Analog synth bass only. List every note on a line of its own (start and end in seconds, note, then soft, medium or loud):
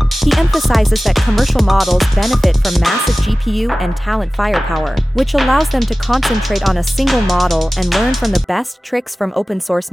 0.01 0.08 E1 medium
0.22 0.29 E1 medium
0.43 0.50 E1 medium
0.64 0.71 E1 medium
0.85 0.92 E1 medium
1.06 1.13 E1 medium
1.38 1.45 E1 medium
1.49 1.56 E1 medium
1.70 1.77 E1 medium
1.91 1.98 E1 medium
2.12 2.19 D1 medium
2.33 2.40 E1 medium
2.54 2.61 E1 medium
2.75 2.82 A1 medium
3.07 3.14 G#1 medium
3.18 3.25 G#1 medium
3.28 4.95 E1 medium
4.97 6.64 E1 medium
6.66 8.33 E1 medium
8.35 8.44 E1 medium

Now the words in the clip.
He emphasizes that commercial models benefit from massive GPU and talent firepower, which allows them to concentrate on a single model and learn from the best tricks from open source